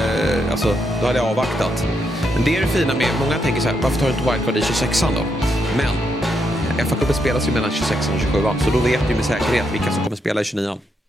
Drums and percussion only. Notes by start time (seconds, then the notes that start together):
0.63 kick, open hi-hat
1.42 snare, open hi-hat
1.83 kick
2.23 kick, open hi-hat
2.63 kick
3.02 snare, open hi-hat
3.82 kick, open hi-hat
4.62 snare, open hi-hat
5.02 kick
5.42 kick, open hi-hat
5.62 snare
5.82 kick
6.22 snare, open hi-hat
7.02 kick, open hi-hat
7.82 snare, open hi-hat
8.21 kick
8.61 kick, open hi-hat
8.82 snare
9.01 kick
9.41 snare, open hi-hat